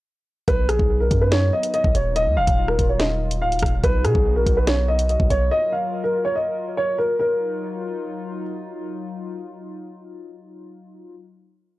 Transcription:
0.48 0.70 B1 loud
0.48 3.80 F#3 medium
0.48 2.14 B3 medium
0.48 3.80 D#4 medium
0.48 0.67 B4 loud
0.48 kick loud
0.48 closed hi-hat medium
0.69 0.79 A#1 loud
0.69 0.98 G#4 medium
0.69 cross-stick medium
0.69 closed hi-hat medium
0.79 1.10 B1 loud
0.79 kick loud
1.00 1.19 A#4 medium
1.11 1.51 F#2 loud
1.11 kick medium
1.11 closed hi-hat medium
1.21 1.31 B4 medium
1.32 1.51 C#5 medium
1.32 snare loud
1.32 closed hi-hat medium
1.53 1.72 D#5 medium
1.63 closed hi-hat medium
1.74 1.93 D#5 medium
1.74 closed hi-hat medium
1.84 1.94 B1 loud
1.84 kick loud
1.95 2.28 D#1 loud
1.95 2.14 C#5 medium
1.95 closed hi-hat medium
2.16 3.82 F4 medium
2.16 2.35 D#5 loud
2.16 closed hi-hat medium
2.26 2.38 D#2 loud
2.37 2.47 D#1 loud
2.37 2.66 F5 loud
2.47 2.77 D#1 loud
2.47 kick loud
2.47 closed hi-hat medium
2.68 2.87 A#4 medium
2.68 cross-stick medium
2.79 3.43 D#1 loud
2.79 kick medium
2.79 closed hi-hat medium
2.89 2.99 C#5 medium
3.00 3.39 D#5 medium
3.00 snare loud
3.00 closed hi-hat medium
3.31 closed hi-hat medium
3.42 3.54 C#1 loud
3.42 3.81 F5 medium
3.52 3.62 D#1 loud
3.52 closed hi-hat soft
3.59 3.83 D#1 loud
3.59 kick medium
3.59 cross-stick loud
3.59 closed hi-hat medium
3.66 closed hi-hat medium
3.84 4.06 B1 loud
3.84 5.50 B3 medium
3.84 5.50 D#4 medium
3.84 5.50 F#4 medium
3.84 4.03 B4 loud
3.84 kick loud
3.84 closed hi-hat medium
4.04 4.14 B2 loud
4.04 4.34 G#4 medium
4.04 cross-stick medium
4.04 closed hi-hat medium
4.15 4.37 B1 loud
4.15 kick loud
4.36 4.46 A#1 loud
4.36 4.55 A#4 medium
4.46 5.17 B1 loud
4.46 kick medium
4.46 closed hi-hat medium
4.57 4.66 B4 medium
4.67 4.86 C#5 medium
4.67 snare loud
4.67 closed hi-hat medium
4.88 5.07 D#5 medium
4.99 closed hi-hat medium
5.09 5.28 D#5 medium
5.09 closed hi-hat medium
5.20 5.30 B1 loud
5.20 kick loud
5.30 5.51 B1 loud
5.30 5.49 C#5 medium
5.30 closed hi-hat medium
5.51 7.17 F#3 medium
5.51 7.18 F4 medium
5.51 7.18 A#4 medium
5.51 5.70 D#5 loud
5.72 6.02 F5 medium
6.04 6.23 A#4 medium
6.25 6.34 C#5 medium
6.35 6.75 D#5 medium
6.77 6.96 C#5 medium
6.98 7.17 A#4 medium
7.19 11.15 F#3 medium
7.19 11.15 D#4 medium
7.19 11.15 F4 medium
7.19 8.41 A#4 medium

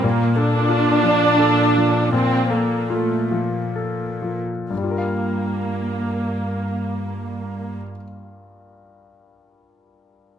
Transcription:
0.02 4.38 A#2 medium
0.02 2.09 A#2 soft
0.02 0.35 A#3 medium
0.35 2.11 D4 medium
0.35 0.89 A4 soft
0.68 1.24 F4 soft
1.03 1.60 F3 soft
1.39 1.98 A4 soft
1.75 2.35 F3 soft
2.12 4.67 A#2 soft
2.12 2.50 C4 medium
2.50 2.90 A#3 medium
2.50 3.14 A4 soft
2.90 3.31 A3 medium
2.90 3.57 F4 soft
3.31 4.02 F3 soft
3.76 4.52 A4 soft
4.22 4.71 F3 soft
4.70 7.76 G2 soft
4.70 7.76 A#3 soft
4.77 7.83 G3 soft
4.84 7.90 F4 soft
4.91 7.97 A#4 soft
4.98 8.04 F5 soft

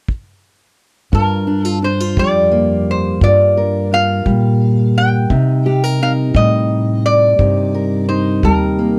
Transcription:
0.08 kick medium
1.12 3.20 G2 medium
1.12 2.14 G2 medium
1.12 1.47 F4 medium
1.12 1.65 A#4 medium
1.12 kick medium
1.47 1.65 D4 medium
1.65 1.82 F4 soft
1.65 1.84 A4 medium
1.82 2.00 D4 medium
1.82 2.19 C5 medium
2.00 3.21 F4 medium
2.17 3.18 F2 medium
2.17 4.25 G3 medium
2.17 2.90 D5 medium
2.17 kick medium
2.52 5.33 A#3 medium
2.91 3.23 C5 medium
3.21 5.30 G2 medium
3.21 4.23 G2 medium
3.21 3.91 F4 medium
3.21 3.94 D5 medium
3.21 kick medium
3.57 5.33 A#4 medium
3.93 5.27 F4 medium
3.93 4.97 F5 loud
4.26 5.27 A#2 medium
4.26 6.34 G3 medium
4.26 kick medium
4.98 5.72 G5 medium
5.30 7.38 C3 medium
5.30 6.32 C3 medium
5.30 6.00 D#4 medium
5.30 kick medium
5.66 5.84 G4 medium
5.72 6.02 F5 medium
5.84 7.73 A#4 medium
6.03 7.38 D#4 medium
6.03 6.12 F5 medium
6.34 7.36 A2 medium
6.34 8.44 G3 medium
6.34 7.05 D#5 medium
6.34 kick medium
7.06 8.08 D5 medium
7.39 8.40 G2 medium
7.39 8.99 C3 medium
7.39 8.08 D#4 medium
7.39 kick medium
7.75 8.99 A#4 medium
8.09 8.99 D#4 medium
8.09 8.44 C5 medium
8.43 8.99 D#2 medium
8.43 8.99 G3 medium
8.43 8.99 A#4 medium
8.43 kick medium
8.79 8.99 A#3 soft

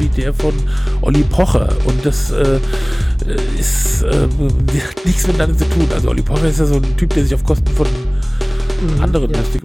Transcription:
0.02 0.60 D#1 loud
0.02 kick loud
0.02 closed hi-hat medium
0.12 closed hi-hat soft
0.21 closed hi-hat medium
0.40 snare loud
0.40 closed hi-hat medium
0.50 snare soft
0.58 1.97 F#1 loud
0.58 closed hi-hat medium
0.77 closed hi-hat medium
0.87 snare soft
1.14 snare loud
1.14 closed hi-hat medium
1.24 kick loud
1.33 closed hi-hat medium
1.52 kick loud
1.52 closed hi-hat medium
1.62 kick loud
1.70 snare soft
1.70 closed hi-hat medium
1.80 snare soft
1.89 snare loud
1.89 closed hi-hat medium
1.99 snare medium
2.08 2.25 F#1 loud
2.26 3.58 D#1 medium
2.26 open hi-hat medium
2.45 snare loud
2.45 closed hi-hat medium
2.55 snare soft
2.63 snare soft
2.63 closed hi-hat medium
2.73 snare loud
2.73 closed hi-hat medium
2.82 snare soft
2.92 snare soft
2.92 closed hi-hat medium
3.00 kick loud
3.00 closed hi-hat medium
3.10 closed hi-hat soft
3.19 closed hi-hat medium
3.38 snare loud
3.38 closed hi-hat medium
3.48 snare soft
3.56 4.30 F#1 loud
3.56 closed hi-hat medium
3.75 closed hi-hat medium
3.85 snare medium
3.94 kick loud
3.94 closed hi-hat medium
4.12 snare loud
4.12 closed hi-hat medium
4.22 kick loud
4.31 4.67 D#1 loud
4.31 closed hi-hat medium
4.49 kick loud
4.49 closed hi-hat medium
4.60 kick loud
4.68 snare loud
4.68 closed hi-hat medium
4.78 snare soft
4.87 closed hi-hat medium
4.97 snare loud
4.97 closed hi-hat medium
5.06 5.54 F#1 loud
5.06 snare soft
5.16 closed hi-hat medium
5.24 snare medium
5.24 closed hi-hat medium
5.29 snare medium
5.29 closed hi-hat medium
5.34 snare loud
5.34 closed hi-hat medium
5.43 kick loud
5.43 closed hi-hat medium
5.53 5.82 C#2 loud
5.53 closed hi-hat soft
5.62 snare loud
5.62 closed hi-hat medium
5.72 snare loud
5.72 closed hi-hat medium
5.80 5.89 A#1 medium
5.80 snare loud
5.80 closed hi-hat medium
5.90 5.98 D#1 medium
5.90 snare loud
5.90 closed hi-hat medium
5.99 6.56 D#1 loud
5.99 kick loud
5.99 closed hi-hat medium
6.09 closed hi-hat soft
6.18 closed hi-hat medium
6.36 snare loud
6.36 closed hi-hat medium
6.46 snare soft
6.55 7.94 F#1 loud
6.55 closed hi-hat medium
6.73 closed hi-hat medium
6.83 snare soft
7.11 snare loud
7.11 closed hi-hat medium
7.21 kick loud
7.29 closed hi-hat medium
7.48 kick loud
7.48 closed hi-hat loud
7.58 kick loud
7.66 snare medium
7.66 closed hi-hat medium
7.77 snare soft
7.85 snare loud
7.85 closed hi-hat medium
7.95 snare soft
8.04 8.21 F#1 loud
8.22 9.54 D#1 medium
8.22 open hi-hat medium
8.41 snare loud
8.41 closed hi-hat medium
8.51 snare soft
8.60 snare soft
8.60 closed hi-hat medium
8.70 snare loud
8.70 closed hi-hat medium
8.79 snare soft
8.88 snare soft
8.88 closed hi-hat medium
8.97 kick loud
8.97 closed hi-hat medium
9.07 closed hi-hat soft
9.16 closed hi-hat medium
9.34 snare loud
9.34 closed hi-hat medium
9.44 snare soft
9.53 9.59 F#1 loud
9.53 closed hi-hat medium

